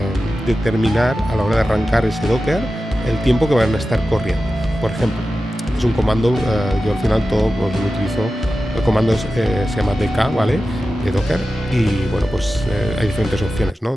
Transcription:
Already playing: G2 D3 G3
0.15 A1 A2 E3 A3, kick, crash
0.50 kick
0.84 C#2 A5, snare, crash
1.19 E2 A2 E3 A3, kick
1.53 C#2 F#5, kick, crash
1.88 kick
2.22 G1 A2 E3 A3, snare, crash
2.57 E5
2.91 A1 A2 E3 A3, kick, crash
3.26 kick
3.60 C#2 C#5, snare, crash
3.94 E2 A2 E3 A3 E5, kick
4.29 C#2, kick, crash
4.64 kick
4.98 A#1 A2 E3 A3, snare, crash
5.67 B0 B1 F#2 B2, kick, crash
6.02 kick
6.35 D1 F#5, snare, crash
6.71 F#1 B1 F#2 B2, kick
7.04 D1 E5, kick, crash
7.40 kick
7.73 A1 B1 F#2 B2, snare, crash
8.07 D5
8.43 B0 B1 F#2 B2, kick, crash
8.78 kick
9.10 D1 E5, snare, crash
9.46 F#1 B1 F#2 B2 F#5, kick
9.80 D1, kick, snare
9.99 snare
10.32 high tom
10.48 A1 B1 F#2, mid tom
10.52 B2
10.83 floor tom
11.00 floor tom
11.17 B0 B1, kick, crash
11.21 D5
11.36 B4
11.71 B4
11.86 B4, snare, open hi-hat
12.20 A1 A2 D5, kick
12.38 kick
12.55 B0 B1, kick, open hi-hat
13.08 snare
13.24 B4, snare, open hi-hat
13.57 D1 D2, kick

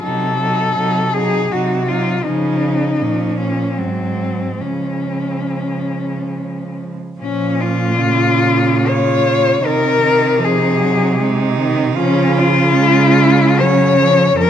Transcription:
0.02 C3 F#3 D#4 A4
0.38 F#3
0.42 D#4
0.76 C3 F#3 D#4
1.13 F#3 D#4 G#4
1.51 C3 F#3 D#4 F#4
1.88 F#3 D#4 F4
2.23 F3 C#4 D#4
2.27 C#3
3.01 A#2 F3 C#4
3.38 C#4
3.78 G#2 F#3 G#3 C4
4.61 C#3 F3 G#3 C#4
7.19 A#2 F3 C#4
7.60 F4
8.00 C#3 C#4
8.86 F4 C#5
9.62 C3 D#3 A#4
9.67 D#4
9.99 D#3
10.38 F3
10.44 G#4
10.80 F#3
11.20 G#3 D#4
11.60 D#3
11.95 C#3 F3 C#4 F4
12.38 F4
12.74 G#3 C#4
13.59 F#3 C#5
14.00 F3
14.34 F2 F3 C#4
14.38 A#4

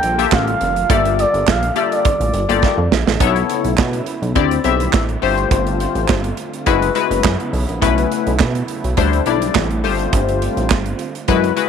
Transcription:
Already playing: D3 G3 A#3 F4 A4 G5
0.03 A#1, closed hi-hat
0.18 A#3 F4 G4 A4 E5, closed hi-hat
0.32 A1 F5, kick, snare, clap
0.48 closed hi-hat
0.61 F1, closed hi-hat
0.76 closed hi-hat
0.89 G1 A#3 F4 G4 A4 D5 E5, kick, closed hi-hat
1.05 closed hi-hat
1.19 D5, closed hi-hat
1.34 G1, closed hi-hat
1.47 A#1 F5, kick, snare, clap
1.63 closed hi-hat
1.76 A#3 F4 G4 A4 D5 E5, closed hi-hat
1.92 D5, closed hi-hat
2.05 kick, closed hi-hat
2.20 A1, closed hi-hat
2.34 G1, closed hi-hat
2.49 G1 A#3 F4 G4 A4 D5, closed hi-hat
2.63 kick, snare
2.78 F2
2.91 A#1, snare
3.07 A1, snare
3.20 B1 C#3 F#3 A3 B3 D#4 E4 A4 C#5, kick, closed hi-hat
3.27 E4
3.36 closed hi-hat
3.50 closed hi-hat
3.64 B1, closed hi-hat
3.78 B2, kick, snare, clap
3.93 closed hi-hat
4.06 closed hi-hat
4.22 B1, closed hi-hat
4.35 D2 D3 G3 A3 C4 E4 G4 D5, kick, closed hi-hat
4.51 closed hi-hat
4.64 B1 C4 E4 G4 E5, closed hi-hat
4.80 closed hi-hat
4.93 A1, kick, snare, clap
5.09 closed hi-hat
5.22 G1 D3 A3 F4 G4 C5, open hi-hat
5.38 closed hi-hat
5.51 G1, kick, closed hi-hat
5.67 closed hi-hat
5.80 closed hi-hat
5.95 A1, closed hi-hat
6.09 G1, kick, snare, clap
6.24 closed hi-hat
6.37 closed hi-hat
6.53 closed hi-hat
6.66 F#1 C#3 F#3 G#3 B3 E4 F#4 B4, kick, closed hi-hat
6.82 closed hi-hat
6.95 G#3 E4 F#4 B4, closed hi-hat
7.11 F#1, closed hi-hat
7.24 F#2, kick, snare, clap
7.40 closed hi-hat
7.53 B1, open hi-hat
7.69 A#1, closed hi-hat
7.81 B1 A3 C#4 E4 B4, kick, closed hi-hat
7.98 closed hi-hat
8.12 closed hi-hat
8.26 B1, closed hi-hat
8.40 B2, kick, snare, clap
8.55 closed hi-hat
8.68 closed hi-hat
8.84 B1, closed hi-hat
8.97 D2 D3 G3 C4 D4 E4 C5, kick, closed hi-hat
9.13 closed hi-hat
9.26 B1 G3 D4 E4 D5, closed hi-hat
9.42 closed hi-hat
9.55 A1, kick, snare, clap
9.71 closed hi-hat
9.84 G1 A3 C4 F4 G4 C5, open hi-hat
9.99 closed hi-hat
10.13 G1, kick, closed hi-hat
10.29 closed hi-hat
10.42 closed hi-hat
10.57 A1, closed hi-hat
10.70 G1, kick, snare, clap
10.86 closed hi-hat
10.99 closed hi-hat
11.15 closed hi-hat
11.28 F#2 C#3 F#3 G#3 B3 E4 F#4 B4, kick, closed hi-hat
11.44 closed hi-hat
11.56 G#3 E4 F#4 B4, closed hi-hat

